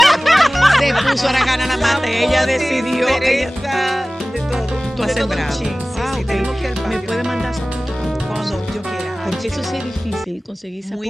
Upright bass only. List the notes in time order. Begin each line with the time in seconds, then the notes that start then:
Already playing: F#2
0.53 C#2
1.01 B1
1.80 F#2
2.28 E2
3.08 E2
3.40 E2
3.56 F#2
4.36 C2
4.84 B1
5.65 F#2
5.96 D2
6.12 C2
6.92 G2
7.40 B1
8.20 B2
8.52 G2
8.68 F#2
9.48 F#2
9.95 E2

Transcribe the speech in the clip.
se puso Aragana la mata y ella decidió. Ella, de todo. tú has sembrado. chin. Sí, Ah, sí, tenemos que ir al patio. Mandar zapote cuando. Cuando yo quiera. Ah, Porque eso sí es difícil conseguir zapote.